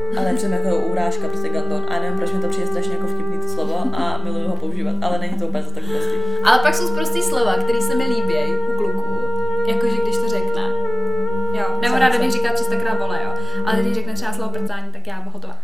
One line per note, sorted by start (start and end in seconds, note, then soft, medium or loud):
0.00 1.22 A4 medium
0.07 14.68 G3 soft
1.20 4.69 G4 medium
5.87 6.44 A4 medium
6.44 6.56 A4 medium
6.56 8.93 A#4 medium
8.93 10.88 A#4 medium
10.86 11.29 A4 medium
11.28 14.15 A#4 medium
14.49 14.68 A4 medium